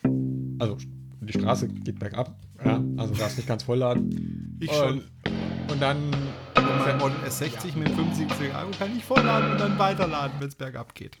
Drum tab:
HH |------|------|xxxxxx|xxxxxx|
SD |------|------|--rr--|-r-r--|
BD |------|------|o-o---|o----o|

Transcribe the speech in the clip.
Also die Straße geht bergab. Ja, also darfst nicht ganz vollladen. Ich schon. Und, und dann mit meinem Model S60 Ja, mit dem und- 75 Akku kann ich vollladen und dann weiterladen, wenn es bergab geht.